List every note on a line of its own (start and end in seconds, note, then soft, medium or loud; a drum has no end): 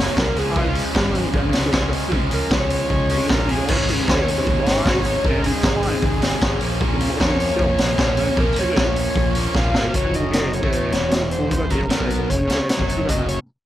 0.00 0.16 F#2 medium
0.00 0.14 C#3 loud
0.00 0.15 F#3 medium
0.00 0.16 A#3 medium
0.00 0.18 C#4 medium
0.00 0.15 C#5 loud
0.15 0.32 C2 loud
0.15 0.34 C#3 medium
0.15 0.35 F#3 medium
0.15 0.35 A#3 medium
0.15 0.34 C#4 medium
0.15 kick loud
0.15 snare loud
0.19 0.37 A#4 medium
0.35 0.81 C#2 loud
0.35 0.53 C#3 medium
0.35 0.54 F3 medium
0.35 0.55 G#3 medium
0.35 0.56 C#4 loud
0.35 0.56 G#4 medium
0.35 open hi-hat medium
0.53 0.92 C#3 loud
0.53 0.75 F3 loud
0.53 0.74 G#3 loud
0.53 0.73 C#4 loud
0.53 kick loud
0.59 0.76 F4 loud
0.73 0.93 F3 medium
0.73 0.94 G#3 medium
0.73 0.94 C#4 medium
0.73 open hi-hat medium
0.93 1.25 G#1 loud
0.93 1.70 C#3 loud
0.93 1.53 F3 medium
0.93 1.52 G#3 loud
0.93 1.52 C#4 loud
0.93 kick loud
0.93 snare loud
1.15 open hi-hat medium
1.34 1.49 G#1 loud
1.34 kick loud
1.52 1.68 C#2 medium
1.52 1.71 F3 medium
1.52 1.73 G#3 medium
1.52 1.73 C#4 medium
1.52 snare medium
1.52 open hi-hat medium
1.72 2.03 C#2 medium
1.72 2.09 C#3 medium
1.72 1.92 F3 medium
1.72 1.91 G#3 medium
1.72 1.90 C#4 medium
1.72 kick loud
1.72 snare loud
1.90 2.10 F3 medium
1.90 2.12 G#3 medium
1.90 2.13 C#4 medium
1.90 open hi-hat medium
2.10 2.27 C#2 loud
2.10 2.49 C#3 medium
2.10 2.32 F3 medium
2.10 2.32 G#3 medium
2.10 2.30 C#4 loud
2.10 kick loud
2.30 2.39 C#2 medium
2.30 2.50 F3 medium
2.30 2.52 G#3 medium
2.30 2.52 C#4 medium
2.30 2.52 A#4 loud
2.30 open hi-hat medium
2.50 2.81 C#2 loud
2.50 3.28 C#3 medium
2.50 3.10 F3 loud
2.50 3.10 G#3 loud
2.50 3.09 C#4 loud
2.50 3.28 C#5 loud
2.50 kick loud
2.50 snare loud
2.70 open hi-hat medium
2.90 3.20 C#2 loud
2.90 kick loud
3.09 3.29 F3 medium
3.09 3.31 G#3 medium
3.09 3.31 C#4 medium
3.09 open hi-hat medium
3.29 3.59 A#1 loud
3.29 3.67 C#3 medium
3.29 3.50 F3 medium
3.29 3.50 G#3 loud
3.29 3.48 C#4 medium
3.29 3.49 A#4 medium
3.29 kick loud
3.29 snare loud
3.49 3.68 F3 medium
3.49 3.69 G#3 medium
3.49 3.70 C#4 medium
3.49 3.69 G#4 medium
3.49 open hi-hat medium
3.68 3.98 G#1 loud
3.68 4.07 G#2 medium
3.68 4.07 C#3 loud
3.68 3.91 G#3 loud
3.68 3.88 C#4 medium
3.68 3.90 C#4 medium
3.68 3.88 D#4 loud
3.68 kick loud
3.68 crash loud
3.88 4.09 G#3 medium
3.88 4.10 C#4 medium
3.88 4.10 D#4 medium
3.88 open hi-hat medium
4.08 4.38 D#2 loud
4.08 4.86 G#2 medium
4.08 4.85 C#3 loud
4.08 4.68 G#3 loud
4.08 4.67 C#4 loud
4.08 4.65 D#4 loud
4.08 4.84 C#5 loud
4.08 kick loud
4.08 snare loud
4.28 open hi-hat medium
4.47 4.62 D#2 medium
4.47 kick loud
4.66 4.81 G#1 medium
4.66 4.87 G#3 medium
4.66 4.88 C#4 medium
4.66 4.88 D#4 medium
4.66 snare medium
4.66 open hi-hat medium
4.85 5.15 G#1 medium
4.85 5.23 C#3 medium
4.85 5.07 G#3 medium
4.85 5.05 C#4 medium
4.85 5.03 D#4 loud
4.85 5.06 C#5 medium
4.85 kick loud
4.85 snare loud
5.04 5.24 G#3 medium
5.04 5.25 C#4 medium
5.04 5.24 D#4 medium
5.04 5.25 C#5 loud
5.04 open hi-hat medium
5.23 5.39 G#1 loud
5.23 5.61 G#2 medium
5.23 5.61 C#3 loud
5.23 5.45 G#3 medium
5.23 5.44 C#4 loud
5.23 5.42 D#4 medium
5.23 kick loud
5.27 5.45 A#4 loud
5.43 5.51 G#1 medium
5.43 5.63 G#3 medium
5.43 5.64 C#4 medium
5.43 5.64 D#4 medium
5.43 6.59 G#4 loud
5.43 open hi-hat medium
5.62 5.93 G#1 loud
5.62 6.41 G#2 medium
5.62 6.38 C#3 loud
5.62 6.23 G#3 loud
5.62 6.22 C#4 loud
5.62 6.20 D#4 loud
5.62 kick loud
5.62 snare loud
5.83 open hi-hat medium
6.02 6.33 G#1 loud
6.02 kick loud
6.21 6.40 G#3 medium
6.21 6.41 C#4 medium
6.21 6.41 D#4 medium
6.21 snare medium
6.21 open hi-hat medium
6.40 6.57 G#1 loud
6.40 6.59 C#3 medium
6.40 6.61 G#3 medium
6.40 6.59 C#4 medium
6.40 6.59 D#4 medium
6.40 kick loud
6.40 snare loud
6.59 7.06 A#1 medium
6.59 6.80 A#2 medium
6.59 6.81 F3 medium
6.59 6.82 A#3 medium
6.59 6.83 C#4 loud
6.59 open hi-hat medium
6.80 7.19 A#2 loud
6.80 7.02 F3 loud
6.80 7.01 A#3 loud
6.80 6.99 C#4 loud
6.80 kick loud
6.99 7.20 F3 medium
6.99 7.20 A#3 medium
6.99 7.21 C#4 medium
6.99 open hi-hat medium
7.19 7.50 F2 loud
7.19 7.95 A#2 medium
7.19 7.79 F3 loud
7.19 7.79 A#3 loud
7.19 7.77 C#4 loud
7.19 7.97 C#5 loud
7.19 kick loud
7.19 snare loud
7.40 open hi-hat medium
7.59 7.74 F2 loud
7.59 kick loud
7.77 7.94 A#1 medium
7.77 7.96 F3 medium
7.77 7.97 A#3 medium
7.77 7.98 C#4 medium
7.77 snare medium
7.77 open hi-hat medium
7.97 8.28 A#1 medium
7.97 8.35 A#2 medium
7.97 8.18 F3 medium
7.97 8.17 A#3 medium
7.97 8.16 C#4 medium
7.97 8.18 C#5 loud
7.97 kick loud
7.97 snare loud
8.16 8.36 F3 medium
8.16 8.37 A#3 medium
8.16 8.37 C#4 medium
8.16 8.37 C#5 medium
8.16 open hi-hat medium
8.36 8.52 A#1 loud
8.36 8.74 A#2 medium
8.36 8.58 F3 loud
8.36 8.56 A#3 loud
8.36 8.55 C#4 loud
8.36 8.58 A#4 medium
8.36 kick loud
8.56 8.64 A#1 medium
8.56 8.76 F3 medium
8.56 8.77 A#3 medium
8.56 8.77 C#4 medium
8.56 9.53 C#5 loud
8.56 open hi-hat medium
8.76 9.06 A#1 loud
8.76 9.53 A#2 loud
8.76 9.37 F3 loud
8.76 9.36 A#3 loud
8.76 9.34 C#4 loud
8.76 kick loud
8.76 snare loud
8.96 open hi-hat medium
9.16 9.46 A#1 loud
9.16 kick loud
9.35 9.54 F3 medium
9.35 9.55 A#3 medium
9.35 9.56 C#4 medium
9.35 open hi-hat medium
9.55 9.72 A#1 medium
9.55 9.93 A#2 medium
9.55 9.76 F3 medium
9.55 9.74 A#3 medium
9.55 9.73 C#4 medium
9.55 9.92 F5 medium
9.55 kick loud
9.55 snare medium
9.74 9.92 G#1 medium
9.74 9.94 F3 medium
9.74 9.93 A#3 medium
9.74 9.93 C#4 medium
9.74 snare loud
9.94 10.59 F#1 medium
9.94 10.62 F#2 medium
9.94 10.63 F#3 medium
9.94 10.16 C#5 medium
9.94 kick medium
9.94 closed hi-hat medium
10.14 10.53 D#5 medium
10.14 closed hi-hat medium
10.33 snare medium
10.33 closed hi-hat medium
10.53 11.28 C#5 medium
10.53 closed hi-hat medium
10.63 10.90 A1 medium
10.63 10.92 A2 medium
10.63 10.92 A3 medium
10.63 kick loud
10.72 closed hi-hat medium
10.92 11.67 E1 medium
10.92 11.70 E2 medium
10.92 11.70 E3 medium
10.92 snare medium
10.92 closed hi-hat soft
11.11 snare medium
11.11 closed hi-hat medium
11.31 11.50 C5 medium
11.31 closed hi-hat medium
11.51 11.72 C5 medium
11.51 kick medium
11.51 closed hi-hat medium
11.70 11.79 F#1 medium
11.70 11.79 F#2 medium
11.70 11.80 F#3 medium
11.70 11.89 A#4 medium
11.70 kick medium
11.70 closed hi-hat medium
11.80 11.89 F#1 medium
11.80 11.90 F#2 medium
11.89 11.99 A1 medium
11.89 11.99 A2 medium
11.89 12.00 A3 medium
11.89 12.31 A#4 medium
11.89 snare medium
11.89 closed hi-hat medium
11.99 12.28 B1 medium
11.99 12.29 B2 medium
11.99 12.29 B3 medium
11.99 kick medium
12.10 closed hi-hat medium
12.29 12.48 F#1 medium
12.29 12.45 F#2 medium
12.29 12.68 C#5 loud
12.29 kick medium
12.29 closed hi-hat medium
12.48 12.58 C#2 medium
12.48 12.58 C#3 medium
12.48 12.59 C#4 medium
12.48 snare medium
12.48 closed hi-hat medium
12.69 12.88 C#5 medium
12.69 snare loud
12.69 closed hi-hat medium
12.78 13.07 F#1 medium
12.78 13.07 F#2 medium
12.78 13.07 F#3 medium
12.78 kick medium
12.89 13.10 C#5 medium
12.89 closed hi-hat medium
13.08 13.41 F#1 medium
13.08 13.41 F#2 medium
13.08 13.41 F#3 medium
13.08 13.28 D#5 medium
13.08 kick medium
13.08 closed hi-hat medium
13.29 13.41 C#5 medium
13.29 closed hi-hat medium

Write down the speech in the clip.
이칼 출먼이라는 교수가 쓴 아, 이게 이제 그 영어 책인데요. The Rise and Triumph of the Modern Self라는 이 책을 아, 이 한국의 그 부흥과 개혁사에서 번역을 해서 출간한